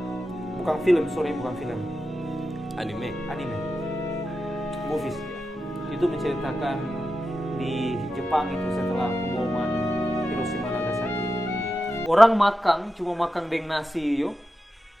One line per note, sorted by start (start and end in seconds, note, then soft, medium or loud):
0.00 0.22 B1 soft
0.00 1.57 F#3 soft
0.00 0.22 D#4 soft
0.00 0.23 F#4 soft
0.00 0.27 B4 soft
0.26 1.59 A#1 soft
0.26 1.58 C#4 soft
0.26 0.74 C#4 soft
0.26 2.46 F#4 medium
0.73 1.19 D#4 soft
1.17 1.63 C#4 soft
1.61 2.90 B1 soft
1.61 2.91 D#3 soft
1.61 2.93 B3 soft
1.61 2.07 D#4 soft
2.05 2.51 E4 soft
2.49 2.91 F#4 soft
2.92 5.24 C#2 soft
2.92 5.25 E3 soft
2.92 8.06 G#3 soft
2.92 4.25 A#4 soft
2.92 3.36 C#5 medium
3.35 3.82 D#5 medium
3.80 4.24 E5 medium
4.24 5.28 G#4 soft
4.24 5.15 D#5 medium
5.13 5.56 C#5 medium
5.55 6.87 C2 soft
5.55 6.86 D#3 soft
5.55 6.01 D#4 soft
5.55 7.65 G#4 medium
5.99 6.43 E4 medium
6.42 6.86 D#4 soft
6.84 8.10 C#2 medium
6.84 8.09 E3 medium
6.84 7.28 E4 soft
7.27 7.71 F#4 medium
7.69 8.10 G#4 medium
8.09 9.38 F#2 medium
8.09 11.59 F#3 medium
8.09 10.64 A#3 medium
8.09 9.38 A#4 medium
8.09 8.54 C#5 medium
8.52 8.92 D#5 medium
8.93 9.35 F5 medium
9.36 10.64 D#2 medium
9.36 10.65 F#4 medium
9.36 10.25 D#5 medium
10.23 10.63 C#5 medium
10.63 11.61 B1 medium
10.63 12.06 G#3 medium
10.63 11.62 G#4 medium
10.63 11.07 D#5 medium
11.06 11.48 F5 medium
11.47 11.91 F#5 medium
11.88 12.06 C#2 medium
11.88 12.06 F3 medium
11.88 12.06 F4 medium
11.88 12.06 F5 medium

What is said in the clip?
Bukan film, sorry, bukan film. anime Anime. Movies dia. Itu menceritakan di Jepang itu setelah pemboman Hiroshima Nagasaki. Hmm. Orang makan cuma makan dengan nasi yo.